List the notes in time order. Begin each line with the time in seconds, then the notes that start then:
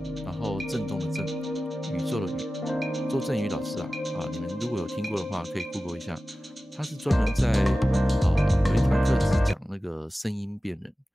Already playing: D#3 A#3 C4 D4 D#4 A#4 C5 D5, impact
0.05 shaker
0.17 shaker
0.33 shaker
0.45 shaker
0.60 claves, shaker
0.72 shaker
0.88 shaker
1.00 shaker
1.15 claves, shaker
1.27 shaker
1.43 shaker
1.55 shaker
1.71 shaker
1.83 shaker
1.99 shaker
2.11 shaker
2.27 shaker
2.39 shaker
2.55 shaker
2.62 A#3 D4 C5, shaker
2.67 D#4 C5
2.82 claves, shaker
2.95 shaker
3.10 shaker
3.22 shaker
3.38 shaker
3.50 shaker
3.65 shaker
3.77 shaker
3.93 claves, shaker
4.05 shaker
4.21 shaker
4.33 shaker
4.49 shaker
4.61 shaker
4.77 shaker
4.89 shaker
5.04 claves, shaker
5.17 shaker
5.33 shaker
5.45 shaker
5.60 claves, shaker
5.73 shaker
5.88 shaker
6.00 shaker
6.16 shaker
6.28 shaker
6.44 shaker
6.56 shaker
6.72 shaker
6.83 shaker
6.99 shaker
7.09 A#3 D4 D#4 C5, kick, open hi-hat, high conga, shaker
7.27 high bongo, claves, shaker
7.38 C2, shaker
7.52 A#3 D4 D#4 C5, open hi-hat, shaker
7.66 cross-stick, open hi-hat, shaker
7.82 C2, high bongo
7.92 A#3 D4 D#4 C5, high conga, shaker
8.10 open hi-hat, shaker
8.22 G1, kick, open hi-hat, high bongo, shaker
8.35 A#3 D4 D#4 C5, low conga, claves, shaker
8.50 kick, shaker
8.65 cross-stick, open hi-hat, high conga, shaker
8.77 C2, open hi-hat, high bongo, low conga, shaker
8.91 A#3 D4 D#4 C5
9.05 shaker
9.20 G1, open hi-hat, high bongo, low conga, shaker
9.31 A#3 D4 D#4 C5, kick, open hi-hat, high conga, shaker
9.49 claves, shaker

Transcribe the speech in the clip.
然后震动的震，宇宙的宇，周振宇老师啊，啊，你们如果有听过的话，可以 Google 一下，他是专门在啊、有一堂课他是讲那个声音辨人，